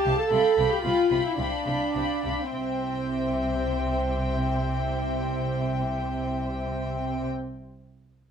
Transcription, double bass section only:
0.05 0.13 C2 soft
0.31 0.39 C2 soft
0.58 0.66 C2 soft
0.84 0.92 C2 soft
1.11 1.19 C2 soft
1.39 1.47 C2 soft
1.67 1.75 C2 soft
1.96 2.04 C2 soft
2.25 2.33 C2 soft
2.54 7.25 C2 soft

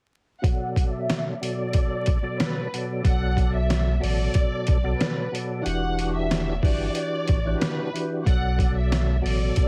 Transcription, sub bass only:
3.05 3.98 B1 loud
4.03 4.28 A1 medium
4.68 4.94 B1 loud
5.66 6.59 E1 loud
6.63 6.89 G1 loud
7.29 7.54 A1 loud
8.26 9.20 B1 loud
9.24 9.50 A1 medium

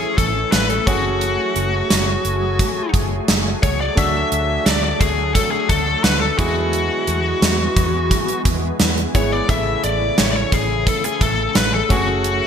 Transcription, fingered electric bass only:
0.18 0.43 A1 medium
0.53 0.77 A1 medium
0.87 1.37 F#1 medium
1.56 1.81 F#1 medium
1.91 2.16 F#1 medium
2.25 2.62 F#1 medium
2.94 3.19 F#1 medium
3.29 3.53 F#1 medium
3.63 3.88 C#2 medium
3.98 4.22 D2 medium
4.32 4.57 D2 medium
4.66 4.91 D2 medium
5.01 5.38 D2 medium
5.69 5.94 D2 medium
6.04 6.29 D2 medium
6.39 6.88 E2 medium
7.08 7.33 E2 medium
7.42 7.67 E2 medium
7.77 8.14 E2 medium
8.45 8.70 E2 medium
8.80 9.05 E2 medium
9.15 9.40 G#1 medium
9.49 9.74 A1 loud
9.84 10.09 A1 medium
10.18 10.43 A1 medium
10.52 10.90 A1 medium
11.21 11.46 A1 medium
11.56 11.81 A1 medium
11.90 12.40 F#1 medium

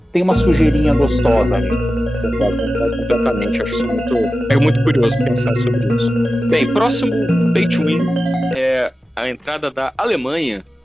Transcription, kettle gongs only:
0.31 2.36 A#4 soft
0.35 4.48 A#1 medium
1.01 1.09 B3 soft
2.41 2.49 B3 soft
3.10 5.16 A#4 medium
3.80 3.88 B3 soft
4.50 6.56 A#2 medium
5.20 5.28 B3 soft
5.90 7.95 A#4 medium
6.60 6.68 B3 soft
7.29 8.55 F3 medium
7.99 8.07 B3 soft

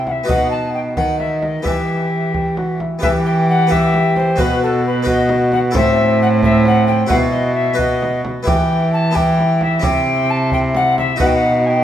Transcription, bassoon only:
0.00 0.31 E4 medium
0.29 0.96 D#4 medium
0.97 1.67 D#4 medium
1.65 2.29 G4 medium
2.34 2.55 G4 medium
2.58 2.82 F#4 medium
2.81 3.02 E4 medium
3.03 3.67 G4 medium
3.71 4.41 G4 medium
4.39 4.90 F#4 medium
5.07 5.74 F#4 medium
5.75 6.42 C4 medium
6.43 7.11 C4 medium
7.10 7.80 E4 medium
7.79 8.25 F#4 medium
8.47 9.12 E4 medium
9.16 9.83 E4 medium
9.84 10.51 E4 medium
10.52 11.22 E4 medium
11.21 11.83 D#4 medium

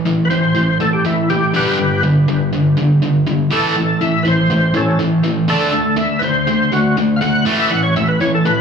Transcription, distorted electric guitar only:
0.05 0.28 A2 medium
0.05 0.28 E3 medium
0.31 0.53 A2 medium
0.31 0.53 E3 medium
0.55 0.77 A2 medium
0.55 0.77 E3 medium
0.80 1.02 A2 medium
0.80 1.02 E3 medium
1.05 1.27 A2 medium
1.05 1.27 E3 medium
1.30 1.52 A2 medium
1.30 1.52 E3 medium
1.54 1.77 G2 medium
1.54 1.77 D3 medium
1.54 1.77 G3 loud
1.78 2.01 G2 medium
1.78 2.01 D3 medium
2.03 2.25 G2 medium
2.03 2.26 D3 medium
2.28 2.50 G2 medium
2.28 2.50 D3 medium
2.53 2.75 G2 medium
2.53 2.75 D3 medium
2.78 3.00 G2 medium
2.78 3.00 D3 medium
3.03 3.25 G2 medium
3.03 3.25 D3 medium
3.27 3.49 G2 medium
3.27 3.49 D3 medium
3.50 3.74 A2 medium
3.50 3.75 E3 medium
3.50 3.75 A3 medium
3.76 3.98 A2 medium
3.76 3.98 E3 medium
4.01 4.23 A2 medium
4.01 4.23 E3 medium
4.25 4.47 A2 medium
4.25 4.47 E3 medium
4.50 4.72 A2 medium
4.50 4.73 E3 medium
4.74 4.97 A2 medium
4.74 4.97 E3 medium
4.99 5.22 A2 medium
4.99 5.22 E3 medium
5.23 5.46 A2 medium
5.23 5.46 E3 medium
5.48 5.71 D3 medium
5.48 5.72 A3 loud
5.48 5.72 D4 loud
5.73 5.95 D3 medium
5.73 5.96 A3 medium
5.97 6.20 D3 medium
5.97 6.20 A3 medium
6.22 6.45 D3 medium
6.22 6.45 A3 medium
6.47 6.70 D3 medium
6.47 6.70 A3 medium
6.72 6.94 D3 medium
6.72 6.94 A3 medium
6.97 7.19 D3 medium
6.97 7.19 A3 medium
7.21 7.44 D3 medium
7.21 7.44 A3 medium
7.45 7.69 A2 medium
7.45 7.69 E3 medium
7.45 7.69 A3 medium
7.71 7.93 A2 medium
7.71 7.93 E3 medium
7.96 8.18 A2 medium
7.96 8.18 E3 medium
8.21 8.43 A2 medium
8.21 8.43 E3 medium
8.46 8.60 A2 medium
8.46 8.60 E3 medium

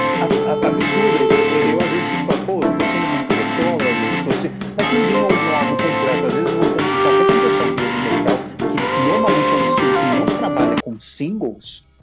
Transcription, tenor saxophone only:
0.00 0.17 C5 medium
0.16 0.32 A4 medium
0.32 0.80 A4 medium
0.83 1.79 A4 medium
4.83 5.12 A4 medium
5.14 5.33 C5 medium
5.32 5.65 D5 medium
5.63 6.14 C5 medium
6.12 6.29 A4 medium
6.32 6.79 A4 medium
6.81 7.77 G4 loud
8.80 9.81 C5 loud
9.79 9.97 G4 medium
9.96 10.14 F4 medium
10.13 10.80 D4 medium

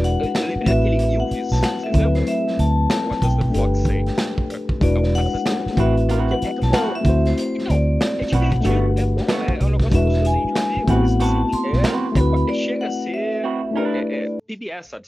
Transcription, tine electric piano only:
0.00 0.66 G#3 medium
0.00 0.66 D4 soft
0.00 0.65 E4 medium
0.00 0.67 F#4 medium
0.00 0.68 B4 medium
0.62 1.89 A3 medium
0.62 1.90 C4 medium
0.67 1.92 E4 medium
0.67 1.93 F#4 medium
0.71 1.94 B4 medium
1.90 3.48 A3 medium
1.90 3.50 C4 soft
1.94 3.52 F#3 medium
1.94 3.51 E4 medium
1.99 2.04 A4 soft
2.05 3.56 B4 medium
3.50 4.77 A3 medium
3.50 4.78 D4 soft
3.54 4.80 G4 soft
3.54 4.79 A4 soft
3.58 4.81 B4 medium
4.80 5.76 G#3 medium
4.80 5.77 D4 soft
4.80 5.76 E4 soft
4.80 5.78 F#4 medium
4.84 5.78 B4 medium
5.73 7.00 A3 medium
5.73 7.01 C4 medium
5.78 7.02 E4 medium
5.78 7.03 F#4 soft
5.82 7.05 B4 medium
7.01 8.59 A3 medium
7.01 8.60 C4 medium
7.05 8.61 E4 medium
7.05 8.63 F#4 soft
7.09 8.63 C5 medium
8.61 9.88 A3 medium
8.61 9.89 D4 medium
8.65 9.90 F#4 soft
8.65 9.91 G4 soft
8.69 9.92 B4 medium
9.91 10.87 G#3 medium
9.91 10.88 D4 medium
9.91 10.87 E4 medium
9.91 10.89 F#4 medium
9.95 10.89 B4 medium
10.84 12.11 A3 medium
10.84 12.12 C4 medium
10.89 12.13 E4 medium
10.89 12.14 F#4 medium
10.93 12.15 B3 medium
12.12 13.70 A3 medium
12.12 13.71 C4 medium
12.16 13.72 E4 medium
12.16 13.73 F#4 soft
12.20 13.74 B4 medium
13.71 14.40 A3 medium
13.71 14.40 D4 soft
13.75 14.40 E4 soft
13.75 14.40 G4 soft
13.79 14.40 B4 medium

